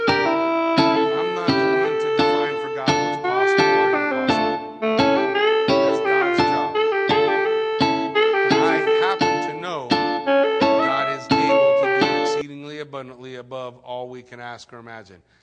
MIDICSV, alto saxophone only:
0, 0, Header, 1, 2, 480
1, 0, Start_track
1, 0, Key_signature, -1, "minor"
1, 0, Tempo, 351083
1, 593, Time_signature, 4, 2, 24, 8
1, 16972, End_track
2, 0, Start_track
2, 0, Title_t, "Alto saxophone"
2, 0, Program_c, 0, 65
2, 106, Note_on_c, 0, 67, 90
2, 349, Note_on_c, 0, 64, 101
2, 369, Note_off_c, 0, 67, 0
2, 1310, Note_on_c, 0, 69, 96
2, 1330, Note_off_c, 0, 64, 0
2, 1938, Note_off_c, 0, 69, 0
2, 1938, Note_on_c, 0, 69, 65
2, 2040, Note_on_c, 0, 67, 86
2, 2061, Note_off_c, 0, 69, 0
2, 2525, Note_on_c, 0, 69, 97
2, 2546, Note_off_c, 0, 67, 0
2, 3958, Note_off_c, 0, 69, 0
2, 4430, Note_on_c, 0, 67, 112
2, 5391, Note_on_c, 0, 62, 97
2, 5412, Note_off_c, 0, 67, 0
2, 5627, Note_on_c, 0, 60, 81
2, 5647, Note_off_c, 0, 62, 0
2, 5873, Note_on_c, 0, 57, 87
2, 5894, Note_off_c, 0, 60, 0
2, 6106, Note_off_c, 0, 57, 0
2, 6588, Note_on_c, 0, 57, 94
2, 6823, Note_on_c, 0, 61, 86
2, 6844, Note_off_c, 0, 57, 0
2, 7071, Note_on_c, 0, 67, 78
2, 7092, Note_off_c, 0, 61, 0
2, 7299, Note_off_c, 0, 67, 0
2, 7307, Note_on_c, 0, 69, 106
2, 7776, Note_off_c, 0, 69, 0
2, 7790, Note_on_c, 0, 73, 77
2, 8048, Note_on_c, 0, 69, 86
2, 8068, Note_off_c, 0, 73, 0
2, 8275, Note_on_c, 0, 67, 97
2, 8295, Note_off_c, 0, 69, 0
2, 8505, Note_on_c, 0, 65, 92
2, 8525, Note_off_c, 0, 67, 0
2, 8742, Note_off_c, 0, 65, 0
2, 9224, Note_on_c, 0, 69, 103
2, 9461, Note_on_c, 0, 67, 86
2, 9481, Note_off_c, 0, 69, 0
2, 9700, Note_off_c, 0, 67, 0
2, 9709, Note_on_c, 0, 69, 95
2, 9952, Note_on_c, 0, 67, 88
2, 9972, Note_off_c, 0, 69, 0
2, 10192, Note_on_c, 0, 69, 105
2, 10212, Note_off_c, 0, 67, 0
2, 10659, Note_off_c, 0, 69, 0
2, 11144, Note_on_c, 0, 69, 105
2, 11396, Note_on_c, 0, 67, 92
2, 11416, Note_off_c, 0, 69, 0
2, 11628, Note_off_c, 0, 67, 0
2, 11635, Note_on_c, 0, 69, 88
2, 11868, Note_off_c, 0, 69, 0
2, 11879, Note_on_c, 0, 67, 80
2, 12110, Note_off_c, 0, 67, 0
2, 12119, Note_on_c, 0, 69, 105
2, 12582, Note_off_c, 0, 69, 0
2, 14037, Note_on_c, 0, 61, 101
2, 14272, Note_on_c, 0, 69, 92
2, 14292, Note_off_c, 0, 61, 0
2, 14510, Note_on_c, 0, 73, 88
2, 14530, Note_off_c, 0, 69, 0
2, 14759, Note_on_c, 0, 76, 100
2, 14779, Note_off_c, 0, 73, 0
2, 15221, Note_off_c, 0, 76, 0
2, 15709, Note_on_c, 0, 73, 92
2, 16186, Note_on_c, 0, 67, 94
2, 16206, Note_off_c, 0, 73, 0
2, 16429, Note_on_c, 0, 69, 92
2, 16450, Note_off_c, 0, 67, 0
2, 16972, Note_off_c, 0, 69, 0
2, 16972, End_track
0, 0, End_of_file